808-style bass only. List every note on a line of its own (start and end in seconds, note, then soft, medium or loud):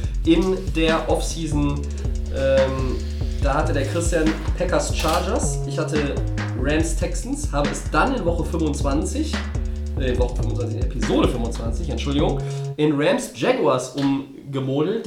0.04 0.24 E1 loud
0.25 0.66 E1 loud
0.67 1.01 E1 loud
0.99 1.09 F#1 loud
1.10 1.30 E1 loud
1.31 1.51 E1 loud
1.52 1.96 D2 loud
1.94 2.04 C#2 loud
2.05 2.76 D2 loud
2.79 3.19 D2 loud
3.21 3.41 D2 loud
3.42 3.62 G#1 loud
3.63 4.04 G#2 loud
4.06 4.46 G#1 loud
4.48 4.68 G#1 loud
4.69 4.89 G#1 loud
4.90 5.41 C#2 loud
5.43 5.97 C#3 loud
5.96 6.16 B1 loud
6.17 6.57 G#2 loud
6.59 6.79 C#2 loud
6.80 7.00 E1 loud
7.01 7.42 E1 loud
7.44 7.77 E1 loud
7.75 7.85 F#1 loud
7.86 8.06 E1 loud
8.07 8.27 E1 loud
8.28 8.72 D2 loud
8.70 8.80 C#2 loud
8.81 9.52 D2 loud
9.55 9.95 D2 loud
9.97 10.17 D2 loud
10.18 10.38 G#1 loud
10.39 10.80 G#2 loud
10.82 11.22 G#1 loud
11.24 11.44 G#1 loud
11.45 11.65 G#1 loud
11.66 12.17 C#2 loud
12.19 12.72 C#3 loud